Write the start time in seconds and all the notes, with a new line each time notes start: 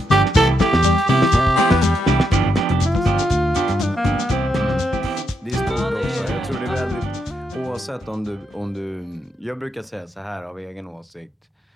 0.00 closed hi-hat
0.10 G1 D3 F3 D4 G4, muted clean electric guitar stroke, snare, closed hi-hat, high conga, low conga, shekere
0.26 snare
0.35 C2 E3 B3 E4 G4 A4, kick, closed hi-hat, shekere
0.59 E3 A3 E4 G4, muted clean electric guitar stroke, kick, snare, closed hi-hat, high conga, shekere
0.73 E2, snare, closed hi-hat
0.83 G3, closed hi-hat, shekere
0.98 closed hi-hat
1.08 C3 B3 E4 G4, open hi-hat, high conga, low conga, shekere
1.22 E3, muted fingered electric bass stroke, snare
1.32 C3, kick, closed hi-hat, shekere
1.47 kick
1.56 E3 B3 C4 E4 G4, muted clean electric guitar stroke, snare, closed hi-hat, high conga, shekere
1.70 E2 E3 B3, kick, snare, closed hi-hat
1.82 G3, closed hi-hat, high conga, shekere
1.95 closed hi-hat
2.06 C2 D3 E3 B3 E4 G4, snare, high conga, low conga, shekere
2.20 snare
2.31 G1 E3 F3 B3 D4 G4, kick, closed hi-hat, shekere
2.46 G1
2.56 F3 B3 D4 G4, snare, closed hi-hat, high conga
2.69 F1 F3 B3 D4 G4, closed hi-hat
2.80 closed hi-hat, high conga, shekere
2.86 F4
2.94 E3, kick, high conga, shekere
3.05 G1 F3 B3 D4 G4, kick, closed hi-hat, high conga, low conga, shekere
3.19 D3, shekere
3.30 D2, kick, closed hi-hat, high conga, shekere
3.54 D3 B3 D4 G4, muted clean electric guitar stroke, closed hi-hat, shekere
3.68 G2, snare, closed hi-hat, shekere
3.79 E3 D4, closed hi-hat, high conga, shekere
3.97 A#3
4.04 G1 D3 F3 B3 D4 G4, kick, closed hi-hat, high conga, low conga, shekere
4.18 high conga, shekere
4.29 C2 E3 B3 C4 E4 G4, kick, closed hi-hat, shekere
4.54 C2 E3 B3 E4 G4, snare, closed hi-hat, high conga, low conga
4.68 F3, snare
4.79 closed hi-hat, high conga, low conga, shekere
4.92 E3 B3 E4 G4, kick, high conga, shekere
5.03 E3 B3 E4 G4, kick, open hi-hat, low conga, shekere
5.16 D3, closed hi-hat, shekere
5.28 kick, closed hi-hat, high conga, shekere
5.52 B1 E3 F3 B3 E4 G4, snare, closed hi-hat, shekere
5.67 C2 A#4, kick, snare, closed hi-hat, shekere
5.77 E3, closed hi-hat, high conga, shekere
6.02 C3 D3 E3 B3 E4, muted clean electric guitar stroke, kick, open hi-hat, high conga, low conga, shekere
6.15 shekere
6.27 G1 E3 F3 B3 D4 G4, kick, closed hi-hat, high conga, shekere
6.43 G1
6.51 F3 B3 D4 G4, snare, closed hi-hat, high conga
6.65 F1 F3 B3 D4 G4, closed hi-hat
6.69 G4
6.76 closed hi-hat, high conga, low conga, shekere
6.89 E3 B3 D4 G4, kick, high conga, shekere
6.93 F4
7.01 G1 F3 B3 D4 G4, kick, closed hi-hat, high conga, low conga, shekere
7.05 D4
7.14 D3, shekere
7.26 D2, kick, closed hi-hat, shekere
7.31 F4
7.50 F3 B3 D4 G4, closed hi-hat, shekere
7.55 G4
7.64 G2, closed hi-hat, shekere
7.75 E3, closed hi-hat, high conga, shekere
8.00 G1 D3 F3 B3 D4 G4, kick, closed hi-hat, high conga, low conga, shekere
8.13 shekere
8.24 C2 E3 G3 E4 G4, muted clean electric guitar stroke, kick, closed hi-hat, high conga, shekere
8.30 C5
8.39 snare
8.50 C2 G3 B3 E4 G4, snare, closed hi-hat, high conga, low conga
8.63 F3
8.75 closed hi-hat, high conga, low conga, shekere
8.88 E3 B3 E4 G4, kick, high conga, shekere
8.99 G3 B3 E4 G4 D5, kick, open hi-hat, high conga, low conga, shekere
9.12 D3, closed hi-hat, shekere
9.16 C5
9.24 kick, closed hi-hat, high conga, shekere
9.40 A#4
9.48 B1 F3 G3 B3 E4 G4 C5, closed hi-hat, shekere
9.63 C2, kick, closed hi-hat, shekere
9.73 E3, snare, closed hi-hat, high conga, shekere
9.99 C3 D3 G3 B3 E4 G4, kick, open hi-hat, high conga, low conga, shekere
10.12 shekere